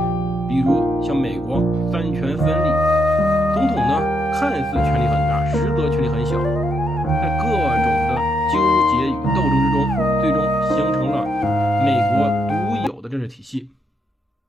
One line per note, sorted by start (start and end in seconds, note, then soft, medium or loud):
0.00 0.65 A#1 soft
0.00 0.63 G4 medium
0.00 0.67 G5 medium
0.66 1.50 F3 soft
0.66 1.51 A#3 soft
0.66 1.51 D#4 soft
0.66 1.93 F4 soft
0.66 1.97 F5 medium
1.54 2.36 A#1 soft
1.54 2.35 F3 soft
1.54 2.35 A#3 soft
1.54 2.35 D4 soft
2.39 4.70 D#2 medium
2.39 3.58 D#5 loud
3.18 4.44 G3 soft
3.57 3.78 F5 medium
3.77 3.98 G#5 medium
3.97 4.71 G4 soft
3.97 4.71 A#4 soft
3.97 4.74 G5 loud
4.75 7.00 D2 medium
4.75 5.55 F5 loud
5.54 6.75 A#3 soft
5.54 6.32 A#4 medium
6.30 7.00 F4 soft
6.30 7.00 A#4 soft
6.30 6.46 C5 medium
6.44 6.57 D5 medium
6.56 6.65 D#5 medium
6.63 6.72 F5 medium
6.71 6.80 G5 medium
6.78 6.88 G#5 medium
6.87 6.98 A#5 medium
6.97 7.05 G#5 medium
7.04 9.20 D#2 medium
7.04 8.18 G5 loud
7.77 8.95 A#3 soft
8.16 8.55 A#5 medium
8.53 9.21 D#4 soft
8.53 9.21 A#4 soft
8.53 9.00 C6 loud
9.24 11.37 C2 medium
9.24 10.00 A#5 loud
9.98 11.13 A#3 soft
9.98 11.05 D#5 medium
10.70 11.38 D#4 soft
10.70 11.38 C5 medium
11.05 11.27 F5 medium
11.25 11.44 G5 medium
11.42 12.87 G#2 medium
11.42 12.51 F5 loud
12.15 12.87 G#3 soft
12.49 12.86 G5 medium
12.84 12.87 D#4 soft
12.84 12.87 C5 soft